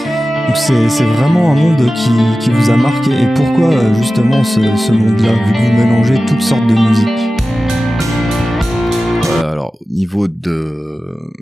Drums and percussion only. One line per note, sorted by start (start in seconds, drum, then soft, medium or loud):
7.38 kick medium
7.38 closed hi-hat medium
7.69 closed hi-hat soft
8.00 snare medium
8.00 closed hi-hat medium
8.31 closed hi-hat soft
8.61 kick medium
8.61 closed hi-hat medium
8.92 closed hi-hat soft
9.23 snare medium
9.23 closed hi-hat medium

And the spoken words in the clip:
Donc c'est vraiment un monde qui, qui vous a marqué. Et pourquoi euh, justement ce, ce monde-là, vu que vous mélangez toutes sortes de musiques? Ouais, alors au niveau de